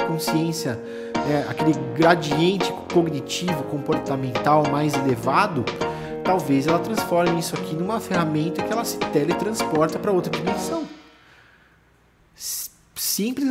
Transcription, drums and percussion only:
1.15 kick, closed hi-hat, crash
1.60 kick
1.73 closed hi-hat
2.02 kick, snare
2.32 kick, closed hi-hat
2.60 snare
2.90 snare, closed hi-hat
3.48 kick, closed hi-hat
3.93 kick
4.06 closed hi-hat
4.35 kick, snare
4.65 kick, closed hi-hat
4.93 snare
5.09 kick
5.23 closed hi-hat
5.67 snare
5.81 kick, closed hi-hat
6.26 kick
6.39 closed hi-hat
6.68 kick, snare
6.98 kick, closed hi-hat
7.26 snare
7.56 snare, closed hi-hat
8.14 kick, closed hi-hat
8.59 kick
8.72 closed hi-hat
9.01 kick, snare
9.31 kick, closed hi-hat
9.60 snare
9.75 kick, cross-stick
9.89 closed hi-hat
10.33 snare
10.47 kick, crash

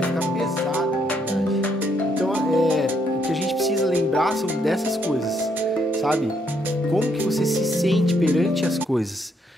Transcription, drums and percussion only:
0.03 clap, maracas
0.21 maracas
0.39 clap
0.56 clap, maracas
0.74 maracas
1.10 clap, maracas
1.27 maracas
1.63 clap, maracas
1.81 maracas
1.99 clap
2.16 maracas
2.35 maracas
2.70 maracas
2.89 maracas
3.23 maracas
3.42 maracas
3.77 maracas
3.95 maracas
4.31 maracas
4.48 maracas
4.85 maracas
5.03 maracas
5.39 maracas
5.57 maracas
5.93 maracas
6.12 maracas
6.48 maracas
6.65 maracas
7.02 maracas
7.20 maracas
7.55 maracas
7.72 maracas
8.09 maracas
8.27 maracas
8.63 maracas
8.81 maracas

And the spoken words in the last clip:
né? ficar pesado. Verdade. Então é, o que a gente precisa lembrar são dessas coisas, sabe? Como que você se sente perante as coisas?